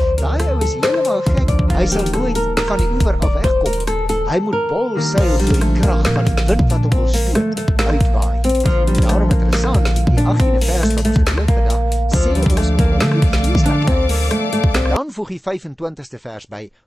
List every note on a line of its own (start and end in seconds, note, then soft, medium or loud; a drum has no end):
0.00 0.69 D2 loud
0.00 1.24 D3 medium
0.00 1.25 F3 medium
0.00 1.26 A3 medium
0.00 1.23 F4 medium
0.00 1.24 A4 medium
0.00 0.13 C5 loud
0.18 0.34 A#4 medium
0.18 closed hi-hat medium
0.40 0.56 A4 medium
0.40 cross-stick medium
0.40 closed hi-hat medium
0.61 0.78 A4 medium
0.61 closed hi-hat medium
0.83 1.44 C5 medium
0.83 snare loud
0.83 clap loud
0.83 closed hi-hat medium
0.94 cross-stick medium
1.05 closed hi-hat medium
1.26 1.37 D2 loud
1.26 1.75 D3 medium
1.26 1.75 F3 soft
1.26 1.70 A3 soft
1.26 1.70 F4 soft
1.26 1.71 C5 medium
1.26 kick medium
1.26 closed hi-hat medium
1.37 1.48 D2 loud
1.37 kick medium
1.48 1.58 D2 loud
1.48 1.65 D5 medium
1.48 kick loud
1.48 closed hi-hat medium
1.59 1.70 D2 loud
1.59 kick loud
1.68 2.75 D#1 loud
1.68 4.94 D#3 medium
1.68 4.94 G3 medium
1.68 4.92 A#3 medium
1.68 1.87 F4 loud
1.68 4.93 G4 medium
1.68 kick loud
1.68 closed hi-hat medium
1.73 4.93 A#4 medium
1.92 2.08 G4 medium
1.92 closed hi-hat soft
1.99 closed hi-hat medium
2.06 closed hi-hat medium
2.13 2.30 A4 medium
2.13 cross-stick medium
2.13 closed hi-hat medium
2.35 2.52 A#4 medium
2.35 closed hi-hat medium
2.57 3.18 A#4 medium
2.57 snare loud
2.57 clap loud
2.57 closed hi-hat medium
2.68 cross-stick medium
2.79 3.00 D#1 loud
2.79 closed hi-hat medium
3.00 3.21 D1 loud
3.00 kick loud
3.00 closed hi-hat medium
3.22 3.43 D#1 loud
3.22 3.39 D5 medium
3.22 kick loud
3.22 closed hi-hat medium
3.44 4.27 D#1 loud
3.44 3.60 C5 loud
3.44 kick loud
3.44 closed hi-hat medium
3.66 3.82 A#4 medium
3.66 closed hi-hat medium
3.73 closed hi-hat medium
3.80 closed hi-hat medium
3.87 4.04 A4 medium
3.87 cross-stick medium
3.87 closed hi-hat medium
4.09 4.26 A4 medium
4.09 closed hi-hat medium
4.53 5.14 A#4 medium
4.95 5.23 D#3 soft
4.95 5.23 G3 soft
4.95 5.17 A#3 soft
4.95 5.18 G4 soft
4.95 5.19 A#4 medium
5.16 5.49 A#1 loud
5.16 8.62 D3 medium
5.16 8.63 F3 medium
5.16 5.34 F3 loud
5.16 8.62 A#3 medium
5.16 8.62 F4 medium
5.16 kick loud
5.16 closed hi-hat medium
5.16 crash loud
5.20 8.63 A#4 medium
5.40 5.56 G3 medium
5.40 closed hi-hat soft
5.47 5.82 A#1 loud
5.47 kick loud
5.47 closed hi-hat medium
5.54 closed hi-hat medium
5.61 5.78 A3 medium
5.61 cross-stick medium
5.61 closed hi-hat medium
5.83 6.06 A#1 loud
5.83 6.00 A#3 medium
5.83 kick loud
5.83 closed hi-hat medium
6.05 6.25 A#2 loud
6.05 6.66 A#3 medium
6.05 snare loud
6.05 clap loud
6.05 closed hi-hat medium
6.16 cross-stick medium
6.27 6.58 A1 loud
6.27 kick loud
6.27 closed hi-hat medium
6.37 snare medium
6.48 closed hi-hat medium
6.59 6.90 A#2 loud
6.59 kick medium
6.70 6.87 D4 medium
6.70 closed hi-hat medium
6.92 7.34 A#1 loud
6.92 7.08 C4 loud
6.92 kick loud
6.92 closed hi-hat medium
7.14 7.30 A#3 medium
7.14 open hi-hat medium
7.35 7.52 A3 medium
7.35 cross-stick medium
7.35 closed hi-hat medium
7.57 7.74 A3 medium
7.57 closed hi-hat medium
7.68 7.99 A1 loud
7.68 kick loud
7.79 8.40 A#3 medium
7.79 snare loud
7.79 clap medium
7.79 closed hi-hat medium
7.90 cross-stick medium
8.00 8.63 A#1 loud
8.00 kick loud
8.00 closed hi-hat medium
8.22 closed hi-hat medium
8.44 8.61 C4 medium
8.44 closed hi-hat medium
8.49 closed hi-hat medium
8.55 closed hi-hat medium
8.60 12.10 D3 medium
8.60 closed hi-hat soft
8.65 8.97 A#1 loud
8.65 12.11 F3 medium
8.65 8.82 F3 loud
8.65 12.10 A#3 medium
8.65 12.10 F4 medium
8.65 12.11 C5 medium
8.65 kick loud
8.65 closed hi-hat medium
8.88 9.04 G3 loud
8.88 closed hi-hat soft
8.95 9.30 A#1 loud
8.95 kick loud
8.95 closed hi-hat medium
9.02 closed hi-hat medium
9.09 9.26 A3 medium
9.09 cross-stick medium
9.09 closed hi-hat medium
9.31 9.73 A#1 loud
9.31 9.47 A#3 medium
9.31 kick loud
9.31 closed hi-hat medium
9.53 10.14 A#3 medium
9.53 snare loud
9.53 clap loud
9.53 closed hi-hat medium
9.64 cross-stick medium
9.74 10.06 A#1 loud
9.74 kick loud
9.74 closed hi-hat medium
9.85 snare medium
9.96 closed hi-hat medium
10.07 10.38 A#2 loud
10.07 kick medium
10.17 10.34 D4 medium
10.17 closed hi-hat medium
10.40 11.13 A#1 loud
10.40 10.56 C4 loud
10.40 kick loud
10.40 closed hi-hat medium
10.61 10.78 A#3 medium
10.61 open hi-hat medium
10.83 11.00 A3 medium
10.83 cross-stick medium
10.83 closed hi-hat soft
10.90 closed hi-hat medium
10.98 closed hi-hat medium
11.05 11.21 A3 medium
11.05 closed hi-hat medium
11.16 11.47 D2 loud
11.16 kick loud
11.27 snare loud
11.27 clap loud
11.27 closed hi-hat medium
11.38 cross-stick loud
11.48 12.11 A#1 loud
11.48 12.10 A#3 medium
11.48 kick loud
11.48 closed hi-hat medium
11.70 closed hi-hat medium
11.92 closed hi-hat medium
12.11 12.45 D2 loud
12.11 14.97 D3 medium
12.11 14.97 F3 medium
12.11 12.30 F3 loud
12.11 14.97 A3 medium
12.11 14.97 F4 medium
12.11 14.97 A4 medium
12.11 14.97 D5 medium
12.11 14.97 F5 medium
12.11 14.97 D6 medium
12.11 kick loud
12.11 closed hi-hat medium
12.16 14.97 A4 medium
12.35 12.52 G3 medium
12.35 closed hi-hat soft
12.43 12.77 D2 loud
12.43 kick loud
12.43 closed hi-hat medium
12.50 closed hi-hat medium
12.57 12.73 A3 medium
12.57 cross-stick medium
12.57 closed hi-hat medium
12.79 13.02 D2 loud
12.79 12.95 A#3 medium
12.79 kick loud
12.79 closed hi-hat medium
13.00 13.21 D3 loud
13.00 13.62 A3 medium
13.00 snare loud
13.00 clap loud
13.00 closed hi-hat medium
13.11 cross-stick medium
13.22 13.54 C2 loud
13.22 kick loud
13.22 closed hi-hat medium
13.33 snare medium
13.44 closed hi-hat medium
13.55 13.86 D3 loud
13.55 kick loud
13.65 13.82 D4 medium
13.65 closed hi-hat medium
13.87 14.29 D2 loud
13.87 14.04 C4 loud
13.87 kick loud
13.87 closed hi-hat medium
14.09 14.26 A#3 medium
14.09 open hi-hat medium
14.31 14.47 A3 medium
14.31 cross-stick medium
14.31 closed hi-hat medium
14.53 14.69 A3 medium
14.53 closed hi-hat medium
14.64 14.95 C2 loud
14.64 kick loud
14.74 14.97 C4 medium
14.74 snare loud
14.74 clap medium
14.74 closed hi-hat medium
14.85 cross-stick medium